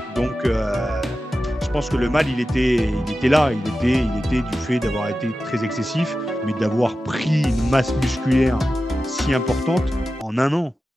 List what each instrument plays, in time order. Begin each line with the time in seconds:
Already playing: analog synth pad E3 B3 G4, analog polysynth E5
0.16 analog synth bass A1, synth arpeggio sound D4, analog polysynth D5, closed hi-hat
0.45 analog synth bass B1, analog synth pad D3 B3 F#4, synth arpeggio sound F#4, kick, closed hi-hat
0.74 analog synth bass B1, synth arpeggio sound E4, analog polysynth C#5, closed hi-hat
0.89 analog synth bass B1
1.03 analog synth bass B1, synth arpeggio sound D4, snare, closed hi-hat
1.32 analog synth bass B1, synth arpeggio sound E4, analog polysynth D5, kick, closed hi-hat
1.47 analog synth bass B1
1.61 analog synth bass B1, synth arpeggio sound F#4, analog polysynth B4, kick, closed hi-hat
1.76 synth arpeggio sound E4
1.91 analog synth bass B1, synth arpeggio sound E4, kick, closed hi-hat
2.05 analog synth bass B1, synth arpeggio sound F#4
2.20 analog synth bass C#2, synth arpeggio sound E4, snare, closed hi-hat
2.49 analog synth bass B1, synth arpeggio sound D4, kick, closed hi-hat
2.78 analog synth bass E2, analog synth pad E3 G4, synth arpeggio sound G4, analog polysynth B4, kick, closed hi-hat
2.93 analog synth bass E2
3.07 synth arpeggio sound E4, analog polysynth B4, closed hi-hat
3.22 analog synth bass E2
3.36 analog synth bass E2, synth arpeggio sound D4, snare, closed hi-hat
3.65 analog synth bass E2, synth arpeggio sound E4, analog polysynth D5, open hi-hat
3.80 analog synth bass E2
3.94 analog synth bass E2, synth arpeggio sound G4, analog polysynth E5, kick, closed hi-hat
4.09 synth arpeggio sound E4
4.24 analog synth bass E2, synth arpeggio sound E4, analog polysynth E5, kick, closed hi-hat
4.38 synth arpeggio sound F#4
4.53 analog synth bass E2, synth arpeggio sound E4, snare, closed hi-hat
4.82 analog synth bass G1, synth arpeggio sound D4, analog polysynth C#5, closed hi-hat
5.11 analog synth pad C#3 A3 E4, synth arpeggio sound F#4
5.40 synth arpeggio sound E4, analog polysynth E5
5.69 synth arpeggio sound D4
5.98 synth arpeggio sound E4, analog polysynth D5
6.28 synth arpeggio sound F#4, analog polysynth C#5
6.42 synth arpeggio sound E4
6.57 synth arpeggio sound E4
6.71 synth arpeggio sound F#4
6.86 synth arpeggio sound E4
7.15 analog polysynth C4, synth arpeggio sound D4
7.44 analog synth bass C2, fm electric piano C4 E4 G4 C5, synth arpeggio sound F#4, analog synth pad G4 E5 C6, kick, closed hi-hat, crash
7.59 analog synth bass C2, closed hi-hat
7.73 synth arpeggio sound E4, closed hi-hat
7.88 analog synth bass C2, fm electric piano C4 E4 G4 C5, synth arpeggio sound D4, closed hi-hat
8.02 analog synth bass C2, snare, closed hi-hat
8.17 synth arpeggio sound E4, closed hi-hat
8.31 analog synth bass C2, fm electric piano C4 E4 G4 C5, closed hi-hat
8.46 analog synth bass C2, synth arpeggio sound F#4, closed hi-hat
8.60 analog synth bass C2, analog polysynth E4, synth arpeggio sound F#4, kick, closed hi-hat
8.75 closed hi-hat
8.90 analog synth bass C2, analog polysynth D4, synth arpeggio sound E4, closed hi-hat
9.04 synth arpeggio sound G4, closed hi-hat
9.19 analog synth bass C2, analog polysynth C4, synth arpeggio sound F#4, snare, clap, closed hi-hat
9.33 fm electric piano C4 E4 G4 C5, closed hi-hat
9.48 analog synth bass C2, fm electric piano C4 E4 G4 C5, analog polysynth C4, synth arpeggio sound E4, open hi-hat
9.62 closed hi-hat
9.77 analog synth bass C2, fm electric piano C4 E4 G4 C5, synth arpeggio sound F#4, kick, closed hi-hat
9.92 analog synth bass C2, closed hi-hat
10.06 synth arpeggio sound E4, closed hi-hat